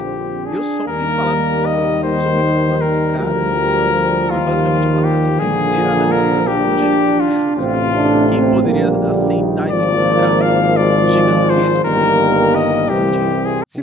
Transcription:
Already playing: tuba A#1, trombone D3, euphonium F3, cornet G4
0.04 french horn section C4
0.46 french horn section D4, cornet G#4
0.88 tuba D#2, euphonium D#3, trombone G3, french horn section A#3, cornet A#4
1.66 cornet D#5
2.04 trombone D#3, french horn section G3, cornet C5
2.81 cornet A#4
3.18 tuba D2, trombone F3, euphonium F3, cornet A#4
3.56 trombone G3
3.93 trombone F3
4.30 tuba D#2, trombone D#3, cornet F4
5.04 cornet G4
5.39 tuba A#1, trombone D3, euphonium F3, french horn section A#3, cornet G#4
6.12 cornet A#4
6.47 trombone A#2, french horn section D4, cornet G4
7.20 cornet F4
7.56 tuba A1, trombone C3, euphonium A3, french horn section C4, cornet F4
7.93 french horn section D4
8.29 french horn section C4
8.64 tuba A#1, trombone D3, euphonium G3, french horn section A#3
9.01 trombone D3
9.37 trombone D#3
9.71 tuba G#1, trombone F3, euphonium F3, french horn section A#3, cornet D5
10.42 cornet F5
10.77 trombone F3, french horn section G#3, cornet D5
11.50 cornet C5
11.84 tuba G1, trombone D#3, euphonium G3, french horn section A#3, cornet A#4
12.55 cornet D#5
12.90 tuba C2, trombone E3, french horn section C4, cornet G4
13.46 cornet G#4

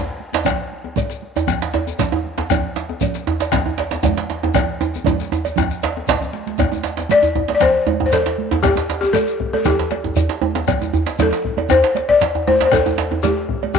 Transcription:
0.09 bombo rim
0.20 djembe slap, high conga
0.32 djembe slap, high conga, djembe tone
0.45 bombo rim, bombo low, cowbell, djembe slap, low conga, djembe bass, shekere
0.71 high conga
0.84 djembe tone
0.96 bombo low, cowbell, djembe slap, high conga, low conga, shekere
1.10 djembe slap, shekere
1.22 djembe slap, high conga
1.36 bombo rim, cowbell, djembe slap, djembe tone, shekere
1.47 bombo rim, bombo low, low conga, djembe bass, shekere
1.61 djembe slap, high conga
1.74 cowbell, djembe slap, djembe tone
1.87 djembe tone, shekere
1.99 bombo low, cowbell, djembe slap, high conga, low conga, shekere
2.12 bombo rim, djembe tone
2.25 djembe slap, high conga
2.38 djembe slap, djembe tone, high conga
2.50 bombo rim, bombo low, cowbell, djembe tone, djembe bass, low conga, shekere
2.76 djembe slap, high conga, shekere
2.89 djembe tone
3.01 bombo low, cowbell, djembe slap, high conga, low conga, shekere
3.14 djembe slap, shekere
3.27 djembe slap, high conga, djembe tone
3.40 bombo rim, cowbell, djembe slap, shekere
3.42 djembe slap
3.52 bombo rim, bombo low, djembe slap, low conga, djembe bass, shekere
3.66 djembe slap, djembe tone
3.78 cowbell, djembe slap
3.91 djembe slap, djembe tone, shekere
4.03 bombo low, cowbell, djembe tone, high conga, low conga, shekere
4.17 bombo rim, djembe slap
4.30 djembe slap, high conga
4.32 djembe slap
4.43 djembe slap, high conga, djembe tone
4.54 bombo rim, bombo low, cowbell, djembe slap, high conga, djembe tone, low conga, djembe bass, shekere
4.81 bombo rim, djembe tone, shekere
4.95 djembe tone, shekere
5.04 bombo low, cowbell, high conga, djembe tone, low conga, shekere
5.20 bombo rim, djembe slap, shekere
5.32 djembe tone, shekere
5.44 cowbell, djembe slap, high conga, djembe tone, shekere
5.56 bombo rim, bombo low, djembe tone, low conga, djembe bass, shekere
5.71 bombo rim, shekere
5.82 cowbell, djembe slap, high conga, shekere
5.97 bombo rim, djembe slap, djembe tone
6.07 bombo low, cowbell, djembe slap, low conga, djembe bass, shekere
6.21 low conga, djembe bass, shekere
6.33 djembe slap, high conga
6.47 djembe slap, high conga
6.58 bombo rim, bombo low, cowbell, djembe tone, low conga, djembe bass, shekere
6.72 djembe tone, high conga, shekere
6.83 djembe slap, shekere
6.97 bombo rim, djembe slap, shekere
6.99 djembe slap, djembe tone
7.09 balafon D5, cowbell, djembe slap, high conga, low conga, shekere
7.23 djembe slap, djembe tone, shekere
7.35 bombo low, djembe tone
7.48 cowbell, djembe slap, high conga, djembe tone
7.55 balafon D5
7.60 balafon C5, bombo rim, djembe slap, low conga, djembe bass, shekere
7.75 djembe slap
7.87 cowbell, djembe tone, high conga
8.00 bombo low, djembe slap, djembe tone
8.06 balafon C5
8.12 balafon A4, cowbell, djembe slap, low conga, shekere
8.26 djembe slap
8.38 djembe slap, high conga
8.51 djembe slap, djembe tone
8.62 balafon G4, bombo rim, bombo low, cowbell, djembe tone, low conga, djembe bass, shekere
8.75 djembe slap, high conga, shekere
8.89 djembe slap, shekere
9.01 balafon G4, bombo rim, djembe slap, djembe tone, shekere
9.13 balafon A4, cowbell, djembe slap, high conga, low conga, shekere
9.27 djembe slap, high conga, shekere
9.40 bombo low
9.53 balafon A4, cowbell, djembe tone, high conga
9.65 balafon G4, bombo rim, djembe tone, low conga, djembe bass, shekere
9.79 djembe slap
9.91 cowbell, djembe slap, high conga
10.04 bombo low, djembe slap, djembe tone
10.16 cowbell, djembe bass, low conga, shekere
10.29 djembe slap
10.42 djembe tone, high conga
10.55 djembe slap, djembe tone
10.67 bombo rim, bombo low, cowbell, low conga, djembe bass, shekere
10.80 high conga, djembe tone, shekere
10.93 djembe bass, shekere
11.06 bombo rim, djembe slap, djembe tone, shekere
11.19 balafon A4, cowbell, djembe slap, high conga, djembe tone, low conga, shekere
11.32 djembe slap, shekere
11.45 bombo low
11.57 cowbell, high conga, djembe tone
11.69 balafon C5, bombo rim, low conga, djembe bass, shekere
11.84 djembe slap
11.95 cowbell, djembe slap, high conga
12.09 balafon D5, bombo low, djembe slap, djembe tone
12.21 cowbell, djembe slap, low conga, shekere
12.35 djembe tone
12.47 balafon C5, high conga, djembe tone
12.60 djembe slap, djembe tone
12.65 balafon C5
12.72 balafon A4, bombo rim, bombo low, cowbell, djembe tone, djembe bass, low conga, shekere
12.86 djembe tone, high conga, shekere
12.98 bombo rim, djembe slap, shekere
13.11 bombo rim, djembe tone
13.23 balafon G4, cowbell, djembe slap, djembe tone, high conga, low conga, shekere
13.37 bombo rim
13.49 bombo rim, bombo low
13.63 cowbell, djembe slap, djembe tone, high conga
13.74 balafon G4, bombo rim, djembe slap, djembe bass, low conga, shekere

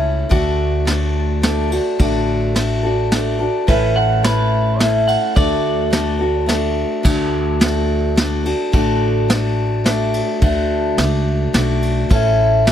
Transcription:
Already playing: upright bass C#2, steel-string acoustic guitar A3 C#4 E4 A4
0.29 upright bass D2, steel-string acoustic guitar D3 A3 D4 F#4 A4, kick, ride
0.85 steel-string acoustic guitar A3 D4 F#4 A4, snare, ride
1.42 steel-string acoustic guitar A3 D4 F#4 A4, snare, ride
1.71 steel-string acoustic guitar D4 F#4 A4, ride
1.99 upright bass A1, steel-string acoustic guitar D3 A3 D4 F#4 A4, kick, ride
2.54 steel-string acoustic guitar A3 D4 F#4 A4, snare, ride
2.83 steel-string acoustic guitar D4 F#4 A4
3.11 steel-string acoustic guitar A3 D4 F#4 A4, snare, ride
3.39 steel-string acoustic guitar D4 F#4 A4
3.67 upright bass A1, steel-string acoustic guitar A2 E3 A3 C#4 E4 A4, clean electric guitar B4, kick, ride
3.96 clean electric guitar F#5
4.23 steel-string acoustic guitar A3 C#4 E4 A4, clean electric guitar B4, snare, ride
4.79 steel-string acoustic guitar A3 C#4 E4 A4, clean electric guitar E5, snare, ride
5.08 clean electric guitar F#5, ride
5.35 upright bass D2, steel-string acoustic guitar D3 A3 D4 F#4 A4, clean electric guitar D5, kick, ride
5.90 steel-string acoustic guitar A3 D4 F#4 A4, snare, ride
6.19 steel-string acoustic guitar D4 F#4 A4
6.46 steel-string acoustic guitar A3 D4 F#4 A4, snare, ride
7.03 upright bass D2, steel-string acoustic guitar D3 A3 D4 F#4 A4, kick, crash
7.60 steel-string acoustic guitar A3 D4 F#4 A4, snare, ride
8.16 steel-string acoustic guitar A3 D4 F#4 A4, snare, ride
8.44 steel-string acoustic guitar D4 F#4 A4, ride
8.72 upright bass A1, steel-string acoustic guitar D3 A3 D4 F#4 A4, kick, ride
9.28 steel-string acoustic guitar A3 D4 F#4 A4, snare, ride
9.84 steel-string acoustic guitar A3 D4 F#4 A4, snare, ride
10.14 ride
10.41 upright bass D2, steel-string acoustic guitar D3 A3 D4 F#4 A4, kick, ride
10.97 upright bass C#2, steel-string acoustic guitar A3 D4 F#4 A4, snare, ride
11.53 upright bass B1, steel-string acoustic guitar A3 D4 F#4 A4, snare, ride
11.82 ride
12.09 upright bass A1, steel-string acoustic guitar A2 E3 A3 C#4 E4 A4, kick, ride
12.65 steel-string acoustic guitar A3 C#4 E4, snare, ride

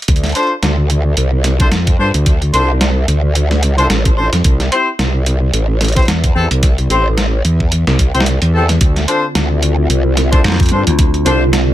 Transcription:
0.02 closed hi-hat
0.08 wobble bass D2, kick, closed hi-hat
0.16 closed hi-hat
0.24 snare, closed hi-hat
0.26 closed hi-hat
0.29 closed hi-hat
0.32 closed hi-hat
0.35 horn section D4 F4 A4 C5, closed hi-hat
0.39 closed hi-hat
0.43 closed hi-hat
0.47 closed hi-hat
0.62 wobble bass D2, snare, closed hi-hat
0.90 closed hi-hat
1.17 wobble bass C2, closed hi-hat
1.44 snare, closed hi-hat
1.60 horn section D4 F4 A4 C5, kick, closed hi-hat
1.72 wobble bass F2, snare, closed hi-hat
1.87 kick, closed hi-hat
1.99 wobble bass G2, horn section D4 F4 A4 C5
2.14 wobble bass D2, closed hi-hat
2.26 kick, closed hi-hat
2.42 closed hi-hat
2.53 wobble bass C2, horn section D4 F4 A4 C5, closed hi-hat
2.81 snare, closed hi-hat
3.08 wobble bass D2, closed hi-hat
3.35 closed hi-hat
3.51 snare
3.63 wobble bass C#2, closed hi-hat
3.78 horn section D4 F4 A4 C5, closed hi-hat
3.90 wobble bass A1, snare, closed hi-hat
4.05 kick, closed hi-hat
4.17 horn section D4 F4 A4 C5
4.33 wobble bass F2, snare, closed hi-hat
4.44 wobble bass C2, kick, closed hi-hat
4.60 snare, closed hi-hat
4.71 horn section C4 E4 G4 C5, closed hi-hat
4.99 wobble bass C2, snare, closed hi-hat
5.26 closed hi-hat
5.53 wobble bass A1, closed hi-hat
5.81 snare, closed hi-hat
5.84 closed hi-hat
5.88 closed hi-hat
5.92 horn section C4 E4 G4 C5, closed hi-hat
5.96 kick, closed hi-hat
5.99 closed hi-hat
6.02 closed hi-hat
6.05 wobble bass E2, snare, closed hi-hat
6.08 closed hi-hat
6.24 kick, closed hi-hat
6.35 wobble bass E2, horn section C4 E4 G4 A4
6.51 wobble bass C2, closed hi-hat
6.63 kick, closed hi-hat
6.78 closed hi-hat
6.90 wobble bass A1, horn section C4 E4 G4 C5, closed hi-hat
7.18 snare, closed hi-hat
7.45 wobble bass E2, closed hi-hat
7.60 kick
7.72 closed hi-hat
7.87 wobble bass C2, snare
7.99 kick, closed hi-hat
8.14 wobble bass C2, horn section C4 E4 G4 C5, closed hi-hat
8.20 snare
8.26 closed hi-hat
8.42 wobble bass E2, closed hi-hat
8.53 horn section C4 E4 G4 A4
8.69 snare, closed hi-hat
8.81 wobble bass D2, ambient pad D3 C4 F4, kick, closed hi-hat
8.96 snare, closed hi-hat
9.08 horn section D4 F4 A4 C5, closed hi-hat
9.35 wobble bass D2, snare, closed hi-hat
9.63 closed hi-hat
9.89 wobble bass C2, closed hi-hat
10.17 snare, closed hi-hat
10.32 horn section D4 F4 A4 C5, kick, closed hi-hat
10.44 slap bass F2, snare, closed hi-hat
10.48 snare
10.52 snare
10.56 snare, closed hi-hat
10.60 kick, closed hi-hat
10.66 closed hi-hat
10.69 wobble bass G2, horn section D4 F4 A4 C5, closed hi-hat
10.87 slap bass D2, closed hi-hat
10.99 kick, closed hi-hat
11.14 closed hi-hat
11.26 wobble bass C2, horn section D4 F4 A4 C5, closed hi-hat
11.53 snare, closed hi-hat

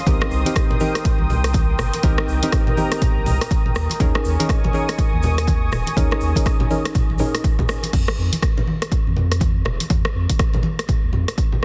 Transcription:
Already playing: analog synth pad C6 D#6
0.06 sub bass C2, synth stab C4 D#4 G4 A#4, analog synth pad A#4 G5, kick, closed hi-hat, high conga, shaker
0.21 cross-stick, muted conga
0.31 sub bass C2, shaker
0.45 synth stab C4 D#4 G4 A#4, closed hi-hat, muted conga, high conga, shaker
0.56 kick, cross-stick, closed hi-hat, shaker
0.70 muted conga, high conga, low conga
0.80 synth stab C4 D#4 G4 A#4, high conga, shaker
0.95 cross-stick, closed hi-hat, shaker
1.04 kick, closed hi-hat, muted conga, shaker
1.19 sub bass C2, high conga
1.30 muted conga, low conga, shaker
1.44 cross-stick, closed hi-hat, shaker
1.53 kick, closed hi-hat, muted conga, high conga, shaker
1.78 sub bass G1, cross-stick, low conga, shaker
1.93 closed hi-hat, muted conga, shaker
2.03 sub bass C2, synth stab C4 D#4 G4 A#4, analog synth pad A#5, kick, closed hi-hat, high conga, shaker
2.18 cross-stick, muted conga
2.28 sub bass C2, shaker
2.42 synth stab C4 D#4 G4 A#4, closed hi-hat, muted conga, high conga, shaker
2.52 kick, cross-stick, closed hi-hat, shaker
2.67 muted conga, low conga
2.77 synth stab C4 D#4 G4 A#4, high conga, shaker
2.92 cross-stick, closed hi-hat, shaker
3.02 kick, closed hi-hat, muted conga, low conga, shaker
3.17 sub bass A#1
3.26 sub bass C2, muted conga, low conga, shaker
3.41 cross-stick, closed hi-hat, shaker
3.50 kick, closed hi-hat, muted conga, shaker
3.66 low conga
3.75 sub bass D#2, cross-stick, shaker
3.90 closed hi-hat, muted conga, shaker
4.00 sub bass D#2, synth stab C#4 D#4 G#4 A#4, analog synth pad G#5 C#6 D#6, kick, closed hi-hat, high conga, shaker
4.15 cross-stick, muted conga
4.25 sub bass D#2, shaker
4.39 synth stab C#4 D#4 G#4 A#4, closed hi-hat, muted conga, high conga, shaker
4.49 kick, cross-stick, closed hi-hat, shaker
4.64 muted conga, high conga, low conga
4.73 synth stab C#4 D#4 G#4 A#4, high conga, shaker
4.89 cross-stick, closed hi-hat, shaker
4.98 kick, closed hi-hat, muted conga, shaker
5.13 sub bass D#2, high conga
5.23 muted conga, low conga, shaker
5.38 cross-stick, closed hi-hat, shaker
5.47 kick, closed hi-hat, muted conga, high conga, shaker
5.72 sub bass D#1, cross-stick, low conga, shaker
5.87 closed hi-hat, muted conga, shaker
5.97 sub bass D#2, synth stab C#4 D#4 G#4 A#4, kick, closed hi-hat, high conga, shaker
6.11 cross-stick, muted conga
6.21 sub bass D#2, shaker
6.35 synth stab C#4 D#4 G#4 A#4, kick, closed hi-hat, muted conga, high conga, shaker
6.46 kick, cross-stick, closed hi-hat, shaker
6.60 muted conga, high conga, low conga
6.70 synth stab C#4 D#4 G#4 A#4, high conga, shaker
6.85 cross-stick, closed hi-hat, shaker
6.95 kick, closed hi-hat, muted conga, low conga, shaker
7.10 sub bass A#1, high conga
7.19 synth stab C#4 D#4 G#4 A#4, muted conga, low conga, shaker
7.35 cross-stick, closed hi-hat, shaker
7.44 kick, closed hi-hat, muted conga, shaker
7.59 kick, low conga
7.69 cross-stick, shaker
7.83 closed hi-hat, muted conga, shaker
7.93 sub bass F2, kick, closed hi-hat, crash, high conga
8.07 cross-stick, muted conga
8.18 sub bass F2
8.33 closed hi-hat, muted conga, high conga
8.42 kick, cross-stick, closed hi-hat
8.57 muted conga, high conga, low conga
8.67 high conga
8.82 cross-stick, closed hi-hat
8.92 kick, closed hi-hat, muted conga
9.07 sub bass F2, high conga
9.16 muted conga, low conga
9.32 cross-stick, closed hi-hat
9.40 kick, closed hi-hat, muted conga, high conga
9.65 sub bass F1, cross-stick, low conga
9.80 closed hi-hat, muted conga
9.90 sub bass F2, kick, closed hi-hat, high conga
10.05 cross-stick, muted conga
10.15 sub bass F2
10.29 kick, closed hi-hat, muted conga, high conga
10.39 kick, cross-stick, closed hi-hat
10.53 muted conga, low conga
10.63 high conga
10.79 cross-stick, closed hi-hat
10.88 kick, closed hi-hat, muted conga, low conga
11.03 sub bass D#2
11.13 sub bass F2, muted conga, low conga
11.28 cross-stick, closed hi-hat
11.38 kick, closed hi-hat, muted conga
11.52 low conga

